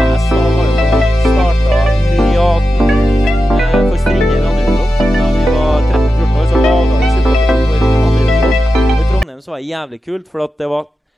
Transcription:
Already playing: A1 G4 C5 E5
0.00 C4 E4 G4 C5
0.22 closed hi-hat
0.31 C4 E4 G4 A4
0.46 closed hi-hat
0.69 closed hi-hat
0.78 E5
0.92 C4 E4 G4 A4 E5
1.01 E5
1.16 closed hi-hat
1.25 C4 E4 G4 A4 G5
1.39 G5, closed hi-hat
1.63 closed hi-hat
1.72 D5
1.86 D5, closed hi-hat
1.95 G1
2.10 closed hi-hat
2.19 A#3 D4 F4 G4
2.33 closed hi-hat
2.57 closed hi-hat
2.70 F5
2.80 A#3 D4 F4 G4, closed hi-hat
2.89 D5
3.03 closed hi-hat
3.27 F5, closed hi-hat
3.50 A#3 D4 F4 G4
3.59 E1 A4 B4
3.74 G3 B3 D4 G4 B4
3.94 D5, closed hi-hat
4.06 G3 B3 D4 E4 B4
4.21 A4, closed hi-hat
4.42 F#5, closed hi-hat
4.67 G3 B3 D4 E4, closed hi-hat
4.91 closed hi-hat
5.00 G3 B3 D4 E4 D5
5.14 D5, closed hi-hat
5.38 closed hi-hat
5.47 C4 E4 G4 B4
5.61 closed hi-hat
5.70 A1 G4
5.85 closed hi-hat
5.94 C4 E4 G4 A4 C5
6.08 closed hi-hat
6.29 E5, closed hi-hat
6.55 C4 E4 G4 A4, closed hi-hat
6.64 E5
6.78 closed hi-hat
7.02 G5, closed hi-hat
7.25 C4 E4 G4 A4, closed hi-hat
7.34 E5
7.49 C4 E4 G4 C5 E5, closed hi-hat
7.72 closed hi-hat
7.81 C4 E4 G4 A4
7.96 closed hi-hat
8.19 closed hi-hat
8.28 E5
8.43 C4 E4 G4 A4 E5, closed hi-hat
8.52 E5
8.66 closed hi-hat
8.75 C4 E4 G4 A4 G5
8.89 G5, closed hi-hat
9.13 closed hi-hat

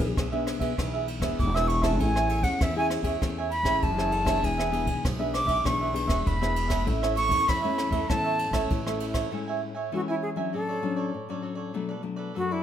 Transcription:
Already playing: B1 E3 C#5
0.00 B3 D4 G#4, muted cavaquinho stroke, kick, ride
0.16 B1 B2 D4 G#4 B4 E5, kick, cross-stick, ride
0.32 B3 D4 G#4 B4 E5
0.47 cross-stick, ride
0.59 B1 B3 D4 G#4 B4 E5, kick, ride
0.77 B1 E3 B3 D4 G#4 B4 E5, kick, cross-stick, ride
0.93 G#4 B4 E5
1.07 muted cavaquinho stroke, ride
1.20 E1 B3 D4 G#4 B4 E5, kick, cross-stick, ride
1.39 E1 B2 D6, kick, ride
1.54 B3 D4 G#4 B4 E5 E6, cross-stick
1.67 D4 G#4 B4 E5 C#6, ride
1.82 C#4 E4 G#4 B4 E5 A5, kick, cross-stick, ride
1.99 A1 A3 A4 C#5 E5 G#5, kick, ride
2.15 C#5 E5 G#5, cross-stick
2.29 A4 C#5 E5 G#5, ride
2.41 E2 C#4 E4 G#4 F#5, muted cavaquinho stroke, kick, ride
2.61 E2 E3 A4 C#5 E5 G#5, kick, cross-stick, ride
2.76 C#4 E4 G#4 C#5 E5 G#5
2.90 cross-stick, ride
3.02 E2 C#4 E4 G#4 C#5 E5 G#5, kick, ride
3.21 E2 A3 C#4 E4 G#4 A4 C#5 E5 G#5, kick, cross-stick, ride
3.38 C#5 E5 G#5
3.51 B5, muted cavaquinho stroke, ride
3.63 A1 C#4 E4 G#4 C#5 E5 G#5, kick, cross-stick, ride
3.81 F#1 E3 A5, kick, ride
3.97 C#4 E4 G#4 C#5 E5 G#5, cross-stick
4.12 A4 C#5 E5 G#5, ride
4.25 B3 D4 G#4 C#5 E5 G#5, kick, cross-stick, ride
4.41 E1 E3 D4 G#4 B4 E5 G#5, kick, ride
4.58 G#4 B4 E5, cross-stick
4.71 B3 D4 G#4 B4 E5, ride
4.85 B1, muted cavaquinho stroke, kick, ride
5.03 B1 B2 D4 G#4 B4 E5, kick, cross-stick, ride
5.19 B3 D4 G#4 B4 E5
5.34 D6, cross-stick, ride
5.46 B1 G#4 B4 E5, kick, ride
5.64 B1 E3 B3 D4 G#4 B4 E5 C#6, kick, cross-stick, ride
5.81 G#4 B4 E5
5.93 B3 D4 G#4, muted cavaquinho stroke, ride
6.07 E1 G#4 B4 E5, kick, cross-stick, ride
6.25 E1 B2 B5, kick, ride
6.41 B3 D4 G#4 B4 E5, cross-stick
6.55 D4 G#4 B4 E5, ride
6.68 G#4 B4 E5, kick, cross-stick, ride
6.85 A1 A2 A3 C#4 E4 A4 C#5 E5, kick, ride
7.02 A4 C#5 E5, cross-stick
7.15 E4 A4 C#5 E5 C#6, ride
7.29 E2 A3 C#4 E4, muted cavaquinho stroke, kick, ride
7.47 E2 E3 E4 A4 C#5 E5 B5, kick, cross-stick, ride
7.62 A3 C#4 E4 A4 C#5 E5
7.78 cross-stick, ride
7.90 E2 A3 C#4 E4 A4 C#5 E5, kick, ride
8.09 E2 A2 A3 C#4 E4 A4 C#5 E5 A5, kick, cross-stick, ride
8.24 A4 C#5 E5
8.39 muted cavaquinho stroke, ride
8.51 A1 A3 C#4 E4 A4 C#5 E5, kick, cross-stick, ride
8.70 A1 E3, kick, ride
8.86 A3 C#4 E4 A4 C#5 E5, cross-stick
9.00 E4 A4 C#5 E5, ride
9.14 A4 C#5 E5, kick, cross-stick, ride
9.31 A2 G#3 C#4 E4 A4 C#5 E5 G#5
9.48 C#5 E5 G#5
9.62 muted cavaquinho stroke
9.75 C#5 E5 G#5
9.92 E3 G#3 C#4 E4 F#4 A4 C#5 E5 G#5
10.08 E4 C#5 E5 G#5
10.22 G#4
10.36 F#3 C#4 D4 C#5 E5 G#5
10.53 A2 F#4 A4 C#5 D5
10.69 A4 C#5 D5
10.82 F#3 C#4 D4
10.96 A4 C#5 D5
11.14 A2
11.29 F#3 C#4 D4 A4 C#5 D5
11.42 F#4 A4 C#5 D5
11.55 A4 C#5 D5
11.73 B2 F#3 A3 D4 A4 B4 D5
11.89 A4 B4 D5
12.03 F#3 A3 D4, muted cavaquinho stroke
12.16 A4 B4 D5
12.34 F#2 F#3 A3 D4 F#4 A4 B4 D5
12.51 E4 A4 B4 D5

